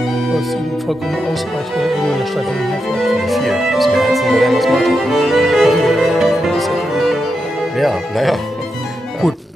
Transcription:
Already playing: B2
0.07 E4 B4 G5
0.55 D#4
1.01 E3 E4 B4 G5
1.12 F#4 E5 B5
1.24 B4 G5
1.35 G4 E5 B5
1.46 F#3 A4 F#5 B5
1.58 D#5 A5
1.69 B4 F#5 B5
1.80 D#5 A5
1.90 G3 A4 G5 B5
2.02 E5 G5
2.13 G4 G5 B5
2.25 E5 G5
2.36 G5 B5
2.49 F#4 E5 G5
2.60 G5 B5
2.71 E4 E5 G5
2.81 A3 A4 C5 C6
2.93 B4 E5 A5
3.05 C5 C6
3.17 C5 E5 A5
3.27 B3 D5 G#5
3.39 E5 B5
3.50 D5 E5 G#5
3.61 E5 B5
3.72 C4 C5 D5 A5
3.83 E5 C6
3.95 C5 A5
4.05 E5 C6
4.16 C5 A5
4.29 B4 E5 C6
4.40 C5 A5
4.50 A4 E5 C6
4.62 E4 C5 A5
4.74 F4 E5 C6
4.86 C5 A5
4.96 G4 E5 C6
5.08 D3 A4 D5 B5
5.21 F5 A5
5.30 B4 D5 B5
5.42 F5 A5
5.53 E3 G#4 E5 B5
5.64 A4 D5 G#5
5.76 E5 B5
5.87 B4 D5 G#5
5.97 C5 E5 B5
6.09 D5 G#5
6.21 D5 E5 B5
6.32 D5 G#5
6.42 F3 F4 C5 A5
6.53 G4 F5 C6
6.65 C5 A5
6.75 A4 F5 C6
6.86 D3 B4 D5 A5
7.00 F5 D6
7.11 A4 D5 A5
7.23 F5 D6
7.34 E3 G#4 E5 G#5
7.45 E5 G#5
7.57 E5 G#5
7.70 E5 G#5
7.81 E5 G#5
7.92 E5 G#5
8.04 E5 G#5
8.14 E5 G#5
8.27 A2 E3 C5 A5
8.39 A3 B5
8.52 C4
8.61 E4 C6
8.73 B2 D3 B4 B5
8.85 G#3 G#5
8.97 B3
9.07 D4 F#5
9.18 C3 E3 A4 E5

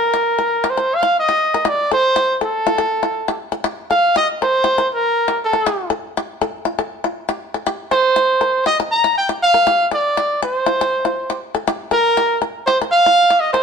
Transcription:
Already playing: A#4
0.14 G4
0.39 A#4
0.64 G4
0.70 C5
0.77 A#4
0.95 F5
1.03 muted five-string banjo stroke
1.20 D#5
1.29 G4
1.54 A#4
1.65 G4 D5
1.91 A4 C5
2.16 G4
2.41 A4
2.67 F4
2.78 A4
3.03 F4
3.28 G4
3.52 A4
3.64 G4
3.90 A4 F5
4.16 G4 D#5
4.42 A#4 C5
4.64 G4
4.78 A#4
4.94 A#4
5.28 G4
5.44 A4
5.53 A#4
5.66 G4
5.90 A4
6.17 G4
6.42 A4
6.65 F4
6.79 A4
7.04 F4
7.29 G4
7.54 A4
7.67 G4
7.91 A4 C5
8.16 muted five-string banjo stroke
8.41 A#4
8.66 G4 D#5
8.80 muted five-string banjo stroke
8.92 A#5
9.04 muted five-string banjo stroke
9.18 G5
9.29 G4
9.42 F5
9.54 A#4
9.67 G4
9.91 A4 D5
10.17 G4
10.42 C5, muted five-string banjo stroke
10.66 F4
10.81 muted five-string banjo stroke
11.05 F4
11.30 G4
11.55 A4
11.68 G4
11.91 A4 A#4
12.17 G4
12.42 A#4
12.66 G4 C5
12.81 A#4
12.92 F5
13.06 F4
13.30 G4
13.40 D#5
13.53 A#4 C5

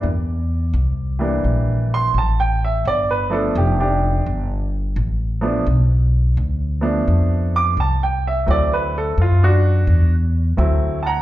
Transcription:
Already playing: D5
0.03 E2
0.74 C2
1.19 E3 G3 A#3 D4
1.44 A#1
1.94 C6
2.14 A1 A5
2.40 G5
2.65 E5
2.85 G1 D5
3.11 B4
3.30 F3 A3 B3 D4 A4
3.55 F1 G4
3.80 D4 G4
4.26 G1
4.96 A1
5.41 F3 A3 B3 D4
5.67 B1
6.37 D2
6.81 F3 A3 B3 D4
7.08 F2
7.56 D6
7.77 C2 A5
8.03 G5
8.27 E5
8.46 D2 F#3 A3 C4 E4
8.51 D5
8.73 B4
8.98 A4
9.18 F#2 F4
9.43 D4 F#4
9.87 E2
10.57 D2 F#3 A3 C4 E4
11.03 F#5 A5
11.07 A#5

